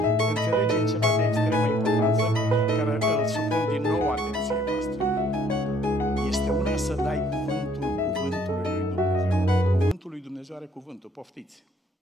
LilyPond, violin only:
\new Staff \with { instrumentName = "Violin" } { \time 6/4 \key a \lydian \tempo 4 = 181 r8 cis'''8 b''8 r8 dis''8 r8 cis'''8 r8 a''8 gis''8 r8 a''8 | r8 cis'''8 b''8 r8 dis''8 r8 cis'''8 r8 a''8 gis''8 r8 a''8 | r8 cis'''8 b''8 r8 dis''8 r4. gis''8 fis''8 r8 gis''8 | r8 cis'''8 b''8 r8 dis''8 r4. gis''8 fis''8 r8 gis''8 |
r8 b''8 a''8 r8 dis''8 r4. gis''8 fis''8 r8 gis''8 | }